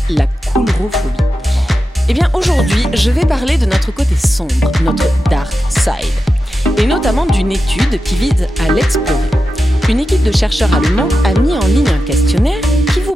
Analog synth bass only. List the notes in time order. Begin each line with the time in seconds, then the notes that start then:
Already playing: F1
0.43 F1
0.93 F1
1.44 C2
1.95 C2
2.46 C2
2.97 C2
3.48 C2
3.99 C2
4.50 C2
5.00 C2
5.51 F1
6.02 F1
6.53 F1
7.04 F1
7.55 F1
8.05 F1
8.56 F1
9.07 F1
9.58 C2
10.09 C2
10.60 C2
11.11 C2
11.61 C2
12.12 C2
12.63 C2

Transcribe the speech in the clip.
La coulrophobie. Eh bien, aujourd'hui, je vais parler de notre côté sombre, notre dark side. Et notamment d'une étude qui vise à l'explorer. Une équipe de chercheurs allemands a mis en ligne un questionnaire qui vous